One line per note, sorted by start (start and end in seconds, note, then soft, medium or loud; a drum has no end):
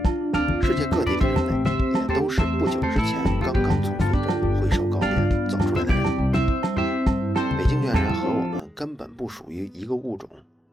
0.00 0.35 D4 medium
0.00 0.30 D5 medium
0.00 0.33 F5 medium
0.04 0.28 D3 medium
0.04 0.18 F4 medium
0.04 kick medium
0.04 snare medium
0.04 low agogo medium
0.21 0.33 D4 medium
0.33 0.46 D2 medium
0.33 0.48 C4 medium
0.33 0.53 C4 soft
0.33 0.53 D4 soft
0.33 0.62 D4 medium
0.33 0.52 A4 medium
0.33 0.62 D5 medium
0.33 0.61 F5 medium
0.33 snare medium
0.33 low agogo medium
0.48 1.07 D3 medium
0.48 0.62 F4 medium
0.48 high conga medium
0.63 1.05 C4 medium
0.63 0.77 D4 medium
0.63 1.04 C5 medium
0.63 1.05 E5 medium
0.63 kick medium
0.63 high conga soft
0.78 0.91 C4 medium
0.78 high conga medium
0.91 1.11 C4 soft
0.91 1.11 D4 soft
0.91 1.06 F4 medium
0.91 1.10 A4 soft
0.91 snare medium
0.91 low conga medium
0.91 low agogo medium
1.06 1.21 B3 medium
1.06 1.20 D4 medium
1.06 1.20 B4 medium
1.06 1.21 D5 medium
1.06 low conga medium
1.20 1.34 A1 medium
1.20 1.40 E3 medium
1.20 1.63 C4 medium
1.20 1.40 C4 medium
1.20 1.40 E4 medium
1.20 1.35 G4 medium
1.20 1.40 G4 medium
1.20 1.62 C5 medium
1.20 1.64 E5 medium
1.20 kick medium
1.36 1.49 C4 medium
1.36 snare medium
1.36 high conga medium
1.36 low conga medium
1.36 low agogo medium
1.50 1.74 A1 medium
1.50 1.64 A3 medium
1.50 1.70 C4 soft
1.50 1.69 G4 medium
1.65 2.07 C4 medium
1.65 1.78 G4 medium
1.65 2.06 C5 medium
1.65 2.06 E5 medium
1.65 snare medium
1.65 high conga medium
1.79 1.93 C4 medium
1.79 kick medium
1.94 2.07 A3 medium
1.94 snare medium
1.94 low agogo medium
2.08 2.23 A3 medium
2.08 2.28 C4 soft
2.08 2.22 G4 medium
2.08 2.27 G4 soft
2.08 2.17 A4 medium
2.08 2.18 C5 medium
2.08 low conga medium
2.24 2.37 C4 medium
2.38 2.61 E2 loud
2.38 2.52 A3 medium
2.38 2.81 C4 medium
2.38 2.80 C5 medium
2.38 2.80 E5 medium
2.38 kick medium
2.38 snare medium
2.38 low agogo medium
2.53 2.66 G4 medium
2.67 2.81 C4 medium
2.67 2.87 C4 soft
2.67 2.86 E4 soft
2.67 2.86 G4 medium
2.67 snare medium
2.67 low agogo medium
2.82 2.95 A3 medium
2.82 2.97 A3 medium
2.82 2.96 A4 medium
2.82 2.97 C5 medium
2.82 high conga medium
2.96 3.08 A2 loud
2.96 3.39 E3 medium
2.96 3.39 E4 medium
2.96 3.41 A4 medium
2.96 kick medium
2.96 snare soft
3.11 3.24 C4 medium
3.25 3.38 F#1 medium
3.25 3.39 A3 medium
3.25 3.45 C4 soft
3.25 3.45 E4 soft
3.25 3.44 G4 medium
3.25 snare medium
3.25 low conga medium
3.25 low agogo medium
3.41 3.59 F3 medium
3.41 3.47 F4 medium
3.41 3.54 G4 medium
3.41 3.47 A4 medium
3.41 high conga medium
3.54 3.67 G1 medium
3.54 3.73 F3 medium
3.54 4.01 G3 medium
3.54 3.69 B3 medium
3.54 3.74 B3 medium
3.54 3.74 D4 medium
3.54 3.96 G4 medium
3.54 3.74 G4 medium
3.54 4.01 B4 medium
3.54 kick medium
3.70 3.93 G2 medium
3.70 3.83 G3 medium
3.70 snare medium
3.70 high conga medium
3.70 low conga medium
3.70 low agogo medium
3.84 4.03 B3 soft
3.84 4.03 D4 medium
3.84 4.02 G4 medium
3.99 4.34 G2 medium
3.99 4.18 F3 medium
3.99 4.12 B3 medium
3.99 4.13 F4 medium
3.99 4.14 A4 medium
3.99 snare medium
3.99 high conga medium
4.13 5.03 D3 medium
4.13 4.97 D4 medium
4.13 5.01 G4 medium
4.13 kick medium
4.13 snare soft
4.28 4.41 F4 medium
4.28 snare medium
4.28 low agogo medium
4.42 4.66 G1 medium
4.42 4.62 B3 soft
4.42 4.61 D4 soft
4.42 4.61 G4 medium
4.42 low conga medium
4.72 4.95 G2 medium
4.72 4.86 F4 medium
4.72 kick medium
4.72 snare medium
4.72 low agogo medium
4.87 5.00 B3 medium
5.01 5.13 G1 medium
5.01 5.15 G3 medium
5.01 5.21 B3 soft
5.01 5.20 D4 soft
5.01 5.73 D4 medium
5.01 5.19 G4 medium
5.01 5.72 D5 medium
5.01 5.76 F5 medium
5.01 snare medium
5.01 low agogo medium
5.16 5.74 G2 medium
5.16 5.29 F4 medium
5.16 high conga medium
5.31 5.44 B3 medium
5.31 kick medium
5.31 snare soft
5.46 5.58 G3 medium
5.59 5.79 B3 soft
5.59 5.78 D4 soft
5.59 5.74 F4 medium
5.59 5.78 G4 soft
5.59 snare medium
5.59 low conga medium
5.59 low agogo medium
5.75 5.87 B3 medium
5.75 5.93 C4 medium
5.75 5.81 C5 medium
5.75 5.81 E5 medium
5.75 high conga medium
5.89 6.02 C2 loud
5.89 6.07 G3 medium
5.89 6.35 G3 medium
5.89 6.03 E4 medium
5.89 6.08 E4 medium
5.89 6.31 G4 medium
5.89 6.08 G4 medium
5.89 6.34 D5 medium
5.89 muted nylon-string guitar stroke medium
5.89 kick medium
6.04 6.17 C4 medium
6.04 snare medium
6.04 low conga medium
6.04 low agogo medium
6.18 6.42 C2 medium
6.18 6.32 G3 medium
6.18 6.38 C4 soft
6.18 6.37 E4 soft
6.18 6.36 G4 medium
6.33 6.46 E4 medium
6.33 6.74 C5 medium
6.33 6.77 E5 medium
6.33 snare medium
6.33 high conga medium
6.38 6.76 C4 medium
6.47 6.61 C4 medium
6.47 kick medium
6.63 6.75 G3 medium
6.63 snare medium
6.63 low agogo medium
6.76 7.33 C4 medium
6.76 6.90 E4 medium
6.76 6.96 E4 soft
6.76 6.95 G4 soft
6.76 7.31 C5 medium
6.76 7.37 E5 medium
6.76 muted nylon-string guitar stroke soft
6.76 low conga medium
6.92 7.05 C4 medium
7.06 7.30 G2 loud
7.06 7.20 G3 medium
7.06 kick medium
7.06 snare medium
7.06 low agogo medium
7.22 7.34 E4 medium
7.35 7.92 G3 medium
7.35 7.49 C4 medium
7.35 7.55 C4 soft
7.35 7.54 E4 soft
7.35 7.54 G4 soft
7.35 7.90 A4 medium
7.35 7.95 C5 medium
7.35 snare medium
7.35 low agogo medium
7.51 high conga medium
7.65 7.77 C3 loud
7.65 kick medium
7.80 7.93 C4 medium
7.80 snare soft
7.93 8.06 E2 medium
7.93 8.08 G3 medium
7.93 8.13 C4 soft
7.93 8.12 E4 soft
7.93 8.60 F4 medium
7.93 8.12 G4 soft
7.93 8.60 A4 medium
7.93 snare medium
7.93 low conga medium
7.93 low agogo medium
7.97 8.60 F3 medium
8.09 8.22 E4 medium
8.09 high conga medium
8.22 8.41 F3 medium
8.22 8.41 C4 medium
8.22 8.38 C4 medium
8.22 8.42 D4 medium
8.22 8.42 A4 medium
8.39 8.52 F3 medium
8.52 8.60 C4 soft
8.52 8.60 D4 medium
8.52 8.60 D4 soft
8.52 8.60 A4 medium